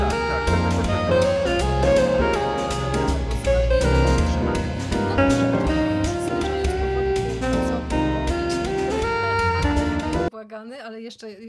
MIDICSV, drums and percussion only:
0, 0, Header, 1, 2, 480
1, 0, Start_track
1, 0, Tempo, 371517
1, 133, Time_signature, 3, 2, 24, 8
1, 13284, End_track
2, 0, Start_track
2, 0, Title_t, "Drums"
2, 130, Note_on_c, 9, 51, 67
2, 259, Note_off_c, 9, 51, 0
2, 609, Note_on_c, 9, 44, 52
2, 609, Note_on_c, 9, 51, 74
2, 738, Note_off_c, 9, 44, 0
2, 738, Note_off_c, 9, 51, 0
2, 911, Note_on_c, 9, 51, 50
2, 912, Note_on_c, 9, 38, 40
2, 1040, Note_off_c, 9, 51, 0
2, 1041, Note_off_c, 9, 38, 0
2, 1086, Note_on_c, 9, 51, 66
2, 1215, Note_off_c, 9, 51, 0
2, 1571, Note_on_c, 9, 51, 76
2, 1700, Note_off_c, 9, 51, 0
2, 1878, Note_on_c, 9, 38, 38
2, 2007, Note_off_c, 9, 38, 0
2, 2057, Note_on_c, 9, 44, 60
2, 2057, Note_on_c, 9, 51, 73
2, 2186, Note_off_c, 9, 44, 0
2, 2186, Note_off_c, 9, 51, 0
2, 2359, Note_on_c, 9, 51, 47
2, 2360, Note_on_c, 9, 38, 38
2, 2488, Note_off_c, 9, 51, 0
2, 2489, Note_off_c, 9, 38, 0
2, 2535, Note_on_c, 9, 51, 63
2, 2536, Note_on_c, 9, 38, 39
2, 2664, Note_off_c, 9, 51, 0
2, 2665, Note_off_c, 9, 38, 0
2, 2834, Note_on_c, 9, 36, 61
2, 2963, Note_off_c, 9, 36, 0
2, 3015, Note_on_c, 9, 51, 65
2, 3144, Note_off_c, 9, 51, 0
2, 3320, Note_on_c, 9, 38, 37
2, 3450, Note_off_c, 9, 38, 0
2, 3494, Note_on_c, 9, 44, 66
2, 3494, Note_on_c, 9, 51, 73
2, 3624, Note_off_c, 9, 44, 0
2, 3624, Note_off_c, 9, 51, 0
2, 3796, Note_on_c, 9, 51, 73
2, 3925, Note_off_c, 9, 51, 0
2, 3973, Note_on_c, 9, 44, 52
2, 4102, Note_off_c, 9, 44, 0
2, 4274, Note_on_c, 9, 51, 52
2, 4403, Note_off_c, 9, 51, 0
2, 4450, Note_on_c, 9, 51, 65
2, 4579, Note_off_c, 9, 51, 0
2, 4922, Note_on_c, 9, 44, 68
2, 4922, Note_on_c, 9, 51, 77
2, 5052, Note_off_c, 9, 44, 0
2, 5052, Note_off_c, 9, 51, 0
2, 5085, Note_on_c, 9, 38, 33
2, 5214, Note_off_c, 9, 38, 0
2, 5243, Note_on_c, 9, 38, 50
2, 5372, Note_off_c, 9, 38, 0
2, 5401, Note_on_c, 9, 51, 73
2, 5531, Note_off_c, 9, 51, 0
2, 5876, Note_on_c, 9, 51, 74
2, 6005, Note_off_c, 9, 51, 0
2, 6183, Note_on_c, 9, 38, 40
2, 6312, Note_off_c, 9, 38, 0
2, 6359, Note_on_c, 9, 51, 71
2, 6488, Note_off_c, 9, 51, 0
2, 6840, Note_on_c, 9, 44, 67
2, 6841, Note_on_c, 9, 38, 51
2, 6969, Note_off_c, 9, 44, 0
2, 6971, Note_off_c, 9, 38, 0
2, 6997, Note_on_c, 9, 48, 72
2, 7126, Note_off_c, 9, 48, 0
2, 7164, Note_on_c, 9, 48, 90
2, 7293, Note_off_c, 9, 48, 0
2, 7318, Note_on_c, 9, 49, 65
2, 7319, Note_on_c, 9, 36, 70
2, 7448, Note_off_c, 9, 36, 0
2, 7448, Note_off_c, 9, 49, 0
2, 7804, Note_on_c, 9, 44, 51
2, 7804, Note_on_c, 9, 51, 60
2, 7933, Note_off_c, 9, 44, 0
2, 7933, Note_off_c, 9, 51, 0
2, 8106, Note_on_c, 9, 51, 41
2, 8235, Note_off_c, 9, 51, 0
2, 8283, Note_on_c, 9, 51, 59
2, 8412, Note_off_c, 9, 51, 0
2, 8583, Note_on_c, 9, 51, 70
2, 8585, Note_on_c, 9, 36, 74
2, 8712, Note_off_c, 9, 51, 0
2, 8715, Note_off_c, 9, 36, 0
2, 9247, Note_on_c, 9, 44, 53
2, 9247, Note_on_c, 9, 51, 59
2, 9377, Note_off_c, 9, 44, 0
2, 9377, Note_off_c, 9, 51, 0
2, 9409, Note_on_c, 9, 38, 26
2, 9538, Note_off_c, 9, 38, 0
2, 9572, Note_on_c, 9, 38, 40
2, 9701, Note_off_c, 9, 38, 0
2, 9726, Note_on_c, 9, 51, 55
2, 9855, Note_off_c, 9, 51, 0
2, 10209, Note_on_c, 9, 51, 59
2, 10338, Note_off_c, 9, 51, 0
2, 10688, Note_on_c, 9, 44, 51
2, 10688, Note_on_c, 9, 51, 61
2, 10817, Note_off_c, 9, 44, 0
2, 10817, Note_off_c, 9, 51, 0
2, 10995, Note_on_c, 9, 51, 43
2, 10996, Note_on_c, 9, 38, 35
2, 11124, Note_off_c, 9, 51, 0
2, 11126, Note_off_c, 9, 38, 0
2, 11169, Note_on_c, 9, 51, 54
2, 11298, Note_off_c, 9, 51, 0
2, 11331, Note_on_c, 9, 38, 28
2, 11461, Note_off_c, 9, 38, 0
2, 11490, Note_on_c, 9, 38, 40
2, 11619, Note_off_c, 9, 38, 0
2, 11652, Note_on_c, 9, 51, 53
2, 11781, Note_off_c, 9, 51, 0
2, 12130, Note_on_c, 9, 51, 56
2, 12260, Note_off_c, 9, 51, 0
2, 12433, Note_on_c, 9, 51, 74
2, 12434, Note_on_c, 9, 36, 71
2, 12563, Note_off_c, 9, 36, 0
2, 12563, Note_off_c, 9, 51, 0
2, 12608, Note_on_c, 9, 44, 60
2, 12738, Note_off_c, 9, 44, 0
2, 12912, Note_on_c, 9, 51, 44
2, 13041, Note_off_c, 9, 51, 0
2, 13086, Note_on_c, 9, 51, 53
2, 13215, Note_off_c, 9, 51, 0
2, 13284, End_track
0, 0, End_of_file